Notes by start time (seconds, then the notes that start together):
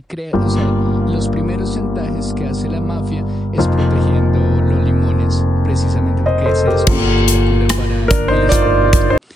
0.33 G1 G2 A#3 F4 G4
3.58 F1 F2 A#3 D#4 F4
6.26 C5 D#5
6.46 A4 C5
6.67 G4 A#4
6.87 G1 A#3 F4 A4, kick, crash
7.28 closed hi-hat
7.69 cross-stick, closed hi-hat
8.08 G1 D4 A#4, kick, closed hi-hat
8.28 D#4 C5
8.49 G1 F4 D5, kick, closed hi-hat
8.93 kick, closed hi-hat
9.10 D#4 C5